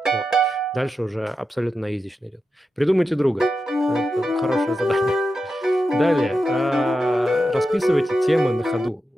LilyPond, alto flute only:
\new Staff \with { instrumentName = "Alto flute" } { \time 2/4 \key b \minor \tempo 4 = 108 r2 | r2 | r2 | fis'8 d'8. fis'16 e'8 |
d'16 e'16 g'4 r8 | fis'8 d'8. fis'16 e'8 | d'16 e'16 fis'8 b'8 a'16 a'16 | fis'8 fis'4 e'16 g'16 | }